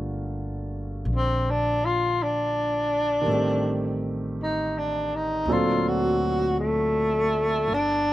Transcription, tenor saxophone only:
1.16 C4
1.50 D4
1.85 F4
2.23 D4
4.43 D#4
4.78 D4
5.15 D#4
5.53 F4
5.88 F#4
6.59 A3
7.73 D4

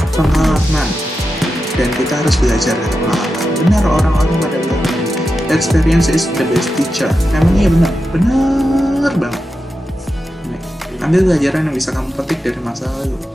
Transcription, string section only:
0.56 E3 G3 B3 F#4 B4
3.99 G4
7.42 E3 G3 B3 F#4 B4

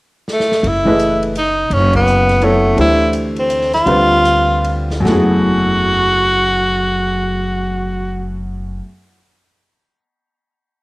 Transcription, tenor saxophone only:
0.33 A3
0.68 E4
1.38 D#4
1.73 C#4
1.96 B3
2.44 A3
2.81 E4
3.39 C4
3.74 F4
5.08 F#4

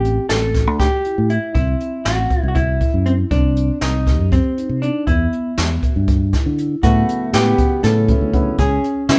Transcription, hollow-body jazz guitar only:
Already playing: G4
0.29 A4
0.80 G4
1.30 E4
1.55 E4
2.05 F#4
2.48 F#4
2.55 E4
3.06 C4
3.31 D4
3.82 D#4
4.33 C4
4.82 D4
5.07 E4
6.83 F#4
7.34 G4
7.84 A4
8.59 G#4
9.09 E4

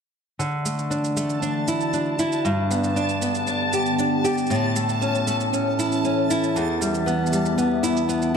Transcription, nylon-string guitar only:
0.39 D3
0.65 A3
0.90 D4
1.16 A3
1.42 D4
1.68 E4
1.93 D4
2.19 E4
2.45 G2
2.70 B3
2.96 D4
3.22 B3
3.47 D4
3.73 G4
3.99 D4
4.24 G4
4.50 A2
4.76 A3
5.01 C#4
5.27 A3
5.53 C#4
5.79 E4
6.05 C#4
6.30 E4
6.56 E2
6.81 G3
7.06 B3
7.32 G3
7.58 B3
7.83 E4
8.09 B3

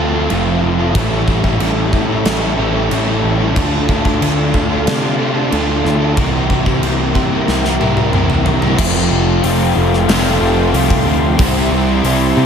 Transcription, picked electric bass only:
Already playing: D2
0.31 F1
0.63 F1
0.95 A1
1.28 A1
1.60 A1
1.93 A2
2.25 A1
2.58 A1
2.91 A1
3.24 A1
3.57 D2
3.89 D2
4.22 D2
4.54 D2
4.87 C3
5.52 D2
5.85 D2
6.17 C2
6.50 C2
6.82 C2
7.15 C3
7.48 C2
7.80 C2
8.13 C2
8.45 C2
8.79 F1
9.10 F1
9.44 F1
9.76 F1
10.08 F1
10.41 F1
10.73 C2
11.05 D2
11.39 C2
11.71 C2
12.04 C2
12.37 C3

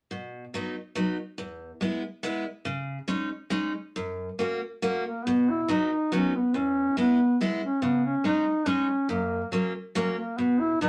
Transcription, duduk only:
5.06 A#3
5.26 B3
5.50 E4
5.71 D#4
6.14 C#4
6.36 B3
6.56 C#4
6.98 B3
7.64 C#4
7.84 B3
8.05 C#4
8.26 D#4
8.68 C#4
9.10 A#3
10.17 A#3
10.38 B3
10.60 E4
10.81 D#4

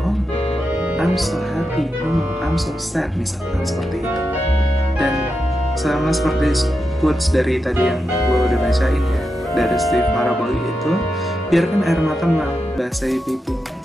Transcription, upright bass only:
Already playing: C2
0.27 C#2
0.74 F2
1.21 G#2
1.68 B2
2.14 G2
2.29 F2
2.45 D2
2.60 A2
3.07 F#2
3.53 F2
4.00 D#2
4.47 C#2
4.93 G#1
5.39 C2
5.87 A#1
6.32 C2
6.79 C#2
7.26 D#2
7.73 F2
8.20 C#2
8.67 C2
9.12 D#2
9.59 F2
9.75 D#2
9.91 C2
10.07 A2
10.53 A#2
11.01 F#2
11.48 F2
11.96 D#2
12.42 C#2

